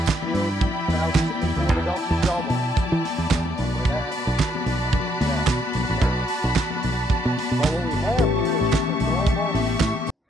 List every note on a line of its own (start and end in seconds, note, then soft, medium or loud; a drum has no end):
0.00 3.55 E4 medium
0.00 8.14 D5 medium
0.00 3.55 G5 medium
0.00 1.67 B5 medium
0.06 kick medium
0.06 snare loud
0.06 clap medium
0.06 closed hi-hat medium
0.06 tambourine medium
0.06 muted conga soft
0.22 high conga medium
0.22 low conga medium
0.34 0.66 G2 medium
0.34 open hi-hat medium
0.34 muted conga soft
0.61 kick loud
0.61 closed hi-hat medium
0.61 muted conga soft
0.61 low conga medium
0.88 1.09 E2 medium
0.88 open hi-hat medium
0.88 muted conga soft
0.88 high conga medium
1.15 1.26 E3 medium
1.15 kick loud
1.15 snare loud
1.15 clap medium
1.15 closed hi-hat medium
1.15 tambourine medium
1.15 muted conga soft
1.30 high conga medium
1.42 1.54 E2 medium
1.42 open hi-hat medium
1.42 muted conga soft
1.42 high conga medium
1.42 low conga medium
1.56 1.70 D2 medium
1.69 1.90 E2 loud
1.69 3.56 A5 medium
1.69 kick loud
1.69 closed hi-hat medium
1.69 muted conga soft
1.96 open hi-hat medium
1.96 muted conga soft
2.10 2.20 E2 loud
2.23 kick loud
2.23 snare loud
2.23 clap medium
2.23 closed hi-hat medium
2.23 tambourine medium
2.23 muted conga soft
2.38 high conga medium
2.38 low conga medium
2.50 2.71 B2 medium
2.50 open hi-hat medium
2.50 muted conga soft
2.77 muted fingered electric bass stroke soft
2.77 kick loud
2.77 closed hi-hat medium
2.77 low conga medium
2.92 3.02 E3 loud
3.05 open hi-hat medium
3.05 muted conga soft
3.05 high conga medium
3.18 3.28 E2 medium
3.31 3.52 E2 medium
3.31 kick loud
3.31 snare loud
3.31 clap medium
3.31 closed hi-hat medium
3.31 tambourine loud
3.45 high conga medium
3.57 4.00 B1 medium
3.57 8.14 F#4 medium
3.57 10.10 A5 medium
3.57 8.14 B5 medium
3.57 open hi-hat medium
3.57 high conga medium
3.57 low conga medium
3.85 kick loud
3.85 closed hi-hat medium
3.85 muted conga soft
4.12 open hi-hat medium
4.12 muted conga soft
4.27 4.37 B1 medium
4.38 kick medium
4.38 snare loud
4.38 clap medium
4.38 closed hi-hat medium
4.38 tambourine medium
4.55 high conga medium
4.55 low conga medium
4.66 4.98 B1 medium
4.66 open hi-hat medium
4.66 muted conga soft
4.93 kick loud
4.93 closed hi-hat medium
4.93 muted conga soft
4.93 low conga medium
5.21 5.42 D2 medium
5.21 open hi-hat medium
5.21 muted conga soft
5.21 high conga medium
5.47 5.59 B2 medium
5.47 kick loud
5.47 snare loud
5.47 clap medium
5.47 closed hi-hat medium
5.47 tambourine loud
5.62 high conga medium
5.73 5.86 B1 medium
5.73 open hi-hat medium
5.73 muted conga soft
5.73 high conga medium
5.73 low conga medium
5.89 5.99 A1 medium
6.02 6.23 B1 loud
6.02 kick loud
6.02 closed hi-hat medium
6.02 muted conga soft
6.28 open hi-hat medium
6.28 muted conga soft
6.44 6.54 B1 medium
6.55 kick medium
6.55 snare loud
6.55 clap medium
6.55 closed hi-hat medium
6.55 tambourine medium
6.55 muted conga soft
6.70 high conga medium
6.70 low conga medium
6.83 7.05 B1 medium
6.83 open hi-hat medium
6.83 muted conga soft
7.10 muted fingered electric bass stroke soft
7.10 kick loud
7.10 closed hi-hat medium
7.10 muted conga soft
7.10 low conga medium
7.25 7.35 B2 medium
7.38 open hi-hat medium
7.38 muted conga soft
7.38 high conga medium
7.51 7.61 B2 medium
7.64 7.85 B1 medium
7.64 kick loud
7.64 snare loud
7.64 clap medium
7.64 closed hi-hat medium
7.64 tambourine loud
7.64 muted conga soft
7.78 high conga medium
7.91 8.13 G1 medium
7.91 open hi-hat medium
7.91 muted conga soft
7.91 high conga medium
7.91 low conga medium
8.17 8.40 A1 loud
8.17 10.10 E3 medium
8.17 10.10 A3 medium
8.17 10.10 B3 medium
8.17 10.10 C#4 medium
8.17 10.10 G4 medium
8.17 10.10 E5 medium
8.17 10.10 C#6 medium
8.17 kick loud
8.17 closed hi-hat medium
8.17 muted conga soft
8.45 open hi-hat medium
8.45 muted conga soft
8.61 8.70 A1 medium
8.71 kick loud
8.71 snare loud
8.71 clap medium
8.71 closed hi-hat medium
8.71 tambourine loud
8.71 muted conga soft
8.88 high conga medium
8.88 low conga medium
9.00 9.32 B1 medium
9.00 open hi-hat medium
9.00 muted conga soft
9.27 kick loud
9.27 closed hi-hat medium
9.27 muted conga soft
9.27 low conga medium
9.54 9.75 A1 medium
9.54 open hi-hat medium
9.54 muted conga soft
9.54 high conga medium
9.80 9.92 A2 medium
9.80 kick loud
9.80 snare loud
9.80 clap medium
9.80 closed hi-hat medium
9.80 tambourine loud
9.80 muted conga soft
9.95 high conga medium
10.07 open hi-hat medium